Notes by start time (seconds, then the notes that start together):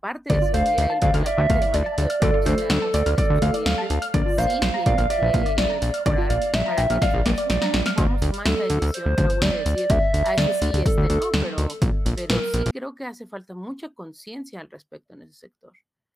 0.30 D2 D3 D5, kick, closed hi-hat
0.42 F4
0.54 D2 A3 C5 F5, closed hi-hat
0.66 closed hi-hat
0.78 D2, closed hi-hat
0.90 A5
1.02 D2 D5 F5, kick, closed hi-hat
1.14 D2 F6, closed hi-hat
1.26 D5 E5, closed hi-hat
1.38 D2
1.50 D2 A3 F5, kick, closed hi-hat
1.62 D5, closed hi-hat
1.74 D2 D5, closed hi-hat
1.86 A5
1.98 D2, closed hi-hat
2.10 F6, closed hi-hat
2.22 D2 D3 A4 D5, kick, closed hi-hat
2.34 F4
2.46 D2 A3 C5, closed hi-hat
2.58 closed hi-hat
2.70 D2 A4, snare, closed hi-hat
2.82 A5
2.94 D2 D5, closed hi-hat
3.06 D2 F6, closed hi-hat
3.18 A4 D5, kick, closed hi-hat
3.30 D2
3.42 D2 A3 F5, closed hi-hat
3.54 D5, closed hi-hat
3.66 D2 F5, snare, closed hi-hat
3.78 A5
3.90 D2, closed hi-hat
4.02 F6, closed hi-hat
4.14 A#1 D3 D5, kick, closed hi-hat
4.26 F4
4.38 A#1 A#3 C5 F5, closed hi-hat
4.50 closed hi-hat
4.62 A#1, snare, closed hi-hat
4.74 A#5
4.86 A#1 D5 F5, kick, closed hi-hat
4.98 A#1 F6, closed hi-hat
5.10 D5 E5, closed hi-hat
5.22 A#1
5.34 A#1 A#3 F5, kick, closed hi-hat
5.46 D5, closed hi-hat
5.58 A#1 D5, snare, closed hi-hat
5.70 A#5
5.82 A#1, closed hi-hat
5.94 F6, closed hi-hat
6.06 A#1 D3 D5, kick, closed hi-hat
6.18 F4
6.30 A#1 A#3 F5, closed hi-hat
6.42 closed hi-hat
6.54 A#1 E5, snare, closed hi-hat
6.66 A#5
6.78 A#1 G5, closed hi-hat
6.90 A#1 F6, closed hi-hat
7.02 D5 F5, kick, snare, closed hi-hat
7.14 A#1
7.26 A#1 A#3 D5, snare, closed hi-hat
7.38 D5, closed hi-hat
7.50 A#1 D5, snare, closed hi-hat
7.62 A#5, snare
7.74 A#1, snare, closed hi-hat
7.86 F6, snare, closed hi-hat
7.98 D2, kick, closed hi-hat
8.22 D2, closed hi-hat
8.34 closed hi-hat
8.46 D2 A4, snare, closed hi-hat
8.70 D2, closed hi-hat
8.82 D2, closed hi-hat
8.94 C5, closed hi-hat
9.06 D2
9.18 D2, kick, closed hi-hat
9.30 closed hi-hat
9.42 D2 D5, snare, closed hi-hat
9.66 D2, closed hi-hat
9.78 closed hi-hat
9.90 D2 E5, kick, closed hi-hat
10.14 D2, closed hi-hat
10.26 closed hi-hat
10.38 D2 D5, snare, closed hi-hat
10.62 D2, closed hi-hat
10.74 D2, closed hi-hat
10.86 A4, kick, closed hi-hat
10.98 D2
11.10 D2, closed hi-hat
11.22 closed hi-hat
11.34 D2, snare, closed hi-hat
11.58 D2, closed hi-hat
11.70 closed hi-hat
11.82 A#1, kick, closed hi-hat
12.06 A#1, closed hi-hat
12.18 closed hi-hat
12.30 A#1 A#4, snare, closed hi-hat
12.54 A#1, closed hi-hat
12.66 A#1, closed hi-hat